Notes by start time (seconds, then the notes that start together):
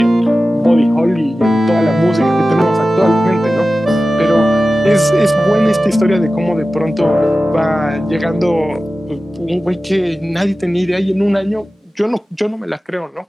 Already playing: A#2 F3 A#3 F4
0.26 D4
0.64 A#3
1.41 A2 E4
1.81 E3
2.20 C4 G4
2.58 E3 A4
3.01 A2
3.43 C5
3.86 D2 D5
4.35 A2
4.85 D3
5.37 F3
5.92 A3
7.00 D2
7.04 A2
7.09 F3
7.13 D4
7.17 E4
7.22 A4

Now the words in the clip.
en Buddy Holly y en toda la música que tenemos actualmente, ¿no? Pero es, es buena esta historia de cómo de pronto va llegando pues, un güey que nadie tenía idea y en un año, yo no, yo no me la creo, ¿no?